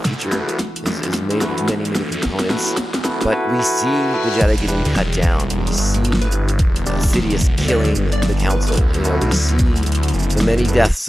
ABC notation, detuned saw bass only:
X:1
M:4/4
L:1/16
Q:"Swing 16ths" 1/4=110
K:Em
V:1 name="Detuned saw bass" clef=bass
D,,4 z2 F,,, F,,,2 D,,6 D,,- | D,,2 A,,,3 F,,,2 z8 z | E,,,3 D,, E,,,4 E,,,2 G,,,6 | E,,,2 E,,,4 E,,, D,,3 G,,,6 |
D,,3 B,,, D,,4 D,,2 F,,,6 |]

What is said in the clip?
future is, is made up of many, many components. But we see the Jedi getting cut down. We see uh, Sidious killing the Council. You know, we see the many deaths